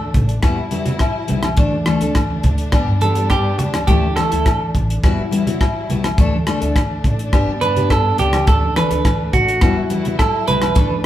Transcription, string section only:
Already playing: E3 A3 D4
0.43 F#3 G3 E4
1.58 E3 A3 D4
2.72 G3 B3
3.87 E3 A3
5.02 F#3 G3 E4
6.18 E3 A3 D4
7.33 G3 B3
8.47 E3 A3
9.62 F#3 G3 E4
10.76 E3 A3 D4

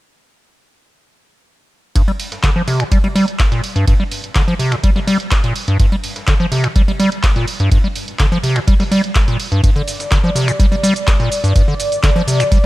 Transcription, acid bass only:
1.95 G2
2.08 G3
2.43 D3
2.56 F3
2.68 C3
2.80 A#2
2.92 G3
3.04 G3
3.15 G3
3.52 A#2
3.76 G2
4.00 G3
4.36 D3
4.48 F3
4.59 C3
4.72 A#2
4.83 G3
4.96 G3
5.07 G3
5.44 A#2
5.68 G2
5.80 G2
5.92 G3
6.28 D3
6.40 F3
6.52 C3
6.64 A#2
6.76 G3
6.88 G3
7.00 G3
7.36 A#2
7.60 G2
7.84 G3
8.20 D3
8.32 F3
8.43 C3
8.56 A#2
8.68 G3
8.80 G3
8.92 G3
9.28 A#2
9.52 G2
9.63 G2
9.76 D3
10.11 D3
10.24 F3
10.35 C3
10.48 A#2
10.59 G3
10.72 G3
10.83 G3
11.20 A#2
11.44 G2
11.55 G2
11.68 D3
12.03 D3
12.16 F3
12.28 C3
12.40 A#2
12.51 G3

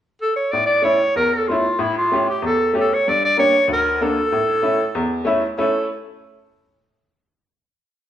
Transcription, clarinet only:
0.22 A4
0.36 C#5
0.52 D5
0.66 D5
0.84 C#5
1.16 A#4
1.33 A4
1.48 F4
1.82 E4
1.98 F4
2.30 G4
2.46 A4
2.80 A4
2.94 C#5
3.09 D5
3.25 D5
3.39 C#5
3.73 A#4
4.03 A4
5.60 A4

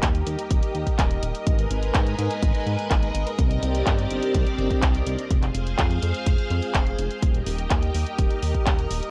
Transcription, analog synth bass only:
0.03 D#2
0.27 D#2
0.51 D#1
0.75 D#2
0.99 D#1
1.23 D#1
1.47 G#1
1.71 G#1
1.95 G#2
2.19 G#2
2.43 G#1
2.67 G#2
2.91 G#1
3.15 G#1
3.39 C2
3.63 C2
3.87 G1
4.11 G1
4.35 C2
4.59 G1
4.83 C2
5.07 C2
5.31 F1
5.55 F1
5.79 F2
6.02 F2
6.27 F1
6.50 F2
6.75 F1
6.99 F1
7.23 D#1
7.47 D#1
7.71 D#2
7.95 D#2
8.19 D#1
8.43 D#2
8.67 D#1
8.91 D#1

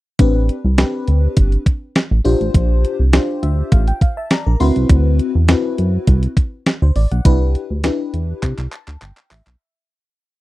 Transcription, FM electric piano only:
0.19 C4 D4 G4 B4
0.78 C4 D4 G4 B4
2.25 D4 F4 G4 C5
3.13 D4 F4 G4 C5
3.43 E5
3.72 F5
3.88 G5
4.01 F5
4.17 E5 A5
4.31 D5 A#5
4.46 A#4
4.60 C4 E4 F#4 B4 C6
5.48 C4 E4 F#4 B4
6.82 C5
6.96 D5
7.12 F#5
7.25 D4 E4 G4 B4
7.84 D4 E4 G4 B4
8.72 A5
9.01 G5
9.31 E5

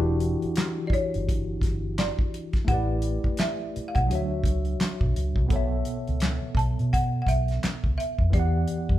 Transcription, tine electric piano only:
Already playing: E3 D4 E4 F#4 G4
2.65 A3 E4
2.70 G4 B4
2.74 D5
4.06 F#3 D4
4.11 F#4 C#5
4.15 E5
5.46 B2 B3
5.51 A4 C#5
5.56 E5
8.30 E3 B3
8.35 G4 D5
8.39 F#5

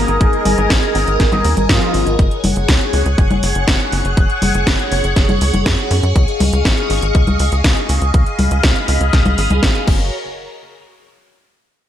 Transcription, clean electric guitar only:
0.08 B3 D#4 G#4 A#4
0.20 B3 D#4 G#4 A#4
0.57 B3 D#4 G#4 B4
0.95 B3 D#4 G#4 A#4
1.32 B3 D#4 G#4 A#4
1.69 B3 D#4 G#4 A#4
1.81 B3 D#4 G#4 A#4

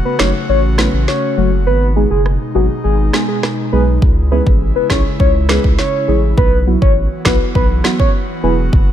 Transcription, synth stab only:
0.20 F#3 A3 C#4 D#4
0.79 F#3 A3 C#4 E4
1.37 F#3 A3 C#4 F#4
1.96 G#3 B3 D#4 G#4
2.55 G#3 B3 D#4 G#4
3.14 G#3 B3 D#4 G#4
3.73 G#3 B3 D#4 G#4
4.31 G#3 C#4 E4 G#4
4.90 G#3 C#4 E4 G#4
5.49 G#3 C#4 E4 G#4
6.08 G#3 C#4 E4 G#4
6.67 F#3 B3 E4 F#4
7.26 F#3 B3 E4 F#4
7.84 F#3 B3 E4 F#4
8.43 F#3 B3 E4 G#4

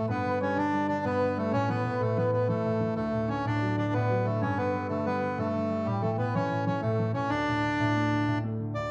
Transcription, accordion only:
0.09 B3
0.42 C#4
0.58 D4
0.88 D4
1.05 B3
1.38 A3
1.52 C#4
1.69 B3
2.01 A3
2.17 B3
2.32 B3
2.48 A3
2.96 A3
3.29 C#4
3.46 D4
3.78 D4
3.93 B3
4.25 A3
4.41 C#4
4.57 B3
4.89 A3
5.06 B3
5.38 A3
5.86 G3
6.02 A3
6.18 B3
6.35 C#4
6.66 C#4
6.82 A3
7.14 C#4
7.30 D4
8.75 D5

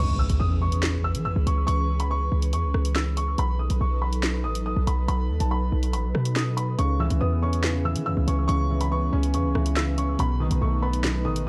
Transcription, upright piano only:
Already playing: C#6
0.19 E6
0.40 D#6
0.62 C#6
1.04 E6
1.25 E6
1.47 C#6
1.67 C#6
2.00 B5
2.11 C#6
2.53 C#6
2.96 E6
3.17 C#6
3.39 B5
3.59 D#6
3.81 C#6
4.02 B5
4.44 D#6
4.66 D#6
4.87 B5
5.08 B5
5.40 A5
5.51 B5
5.93 B5
6.36 D#6
6.57 B5
6.78 C#6
7.00 E6
7.21 D#6
7.42 C#6
7.85 E6
8.06 E6
8.28 C#6
8.48 C#6
8.81 B5
8.92 C#6
9.34 C#6
9.77 E6
9.98 C#6
10.20 B5
10.40 D#6
10.62 C#6
10.82 B5
11.25 D#6

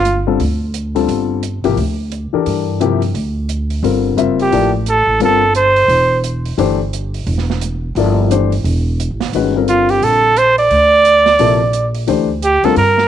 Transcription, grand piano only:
0.27 D3 G3 C4 F4 A4
0.95 D3 G3 C4 F4 A4
1.64 C3 F3 A#3 E4 G4
2.33 E3 D4 G4 A4 A#4
2.81 C3 F3 A#3 E4 G4
3.83 D3 G3 C4 F4 A#4
4.17 G3 C4 F4 A#4 E5
4.52 F3 A#3 E4 A4 D5
5.21 D3 G3 C4 F4 A#4
6.58 E3 A3 D4 G4 C5
7.97 F3 A#3 E4 A4 D5
8.30 E3 A3 D4 G4 C5
9.34 D#3 G#3 C#4 F#4 B4
9.56 D3 G3 C4 F4 A#4
11.39 C3 F3 A#3 E4 A4
12.07 E3 A3 D4 G4 C5
12.64 D3 G3 C4 F4 A#4

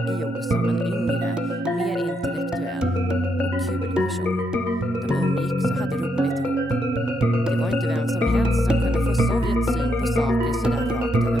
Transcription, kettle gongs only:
Already playing: A#4
0.51 F3
1.10 B3
1.67 F4
2.25 B3
2.82 F#2
3.39 B3
3.97 F#4
4.53 B3
5.10 C#3
5.65 B3
6.18 C#4
6.71 B3
7.22 A#2
7.72 B3
8.22 A#4
8.26 A#1
8.71 B3
9.68 B3
10.17 A#4
10.66 B3
11.14 A#2

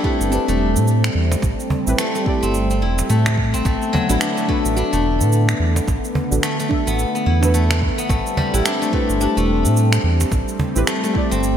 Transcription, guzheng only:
Already playing: G3 B3 D4 E4
0.04 A3
0.32 D4
0.48 A3
1.98 A3
2.15 A3
2.43 C4
2.71 C4
2.82 E4
3.10 A3
3.54 C4
3.65 A3
3.93 F#3
4.09 E4
4.21 D4
4.37 A3
4.49 A3
4.76 D4
4.93 A3
6.43 A3
6.59 A3
6.87 B3
7.15 B3
7.26 E4
7.54 A3
7.98 B3
8.09 A3
8.37 G3
8.54 E4
8.65 D4
8.82 A3
8.93 A3
9.21 D4
9.37 A3
10.87 A3
11.04 A3
11.31 C4

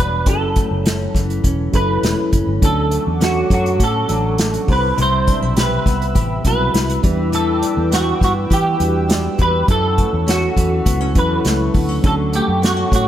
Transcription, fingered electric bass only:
Already playing: E1
0.26 F#1
0.71 F#1
1.14 F#1
1.44 E1
1.74 F#1
2.03 E1
2.33 F#1
2.47 G1
2.62 D2
3.07 E2
3.50 F#2
3.80 A2
4.10 A1
4.68 C2
4.98 C2
5.42 B1
5.86 C2
6.15 A1
6.45 B1
6.74 C2
7.04 E2
7.77 E2
8.22 G2
8.51 E3
8.80 E2
9.39 E2
9.68 F#2
10.13 E2
10.57 E2
10.86 C#2
11.16 E2
11.45 C#2
11.75 D2
12.04 D2
12.48 F#2
12.92 A2

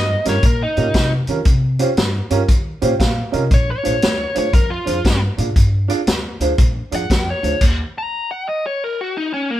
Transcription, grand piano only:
0.25 C#4 F4 G4 A#4
0.77 C#4 F4 G4 A#4
1.29 C#4 F4 G4 A#4
1.79 C#4 F4 G4 C5
2.31 C#4 F4 G4 A#4
2.82 C#4 F4 G4 C5 G5
2.99 F5
3.32 C#4 F4 G4 A#4 D#5
3.83 D4 F4 G#4 C5
4.35 D4 F4 G#4 C5
4.85 D4 F4 G#4 C5
5.37 D4 F4 G#4 D5
5.88 D4 F4 G#4 D5
6.41 D4 F4 G#4 C5
6.91 D4 F4 G#4 D5
7.43 D4 F4 G#4 C5

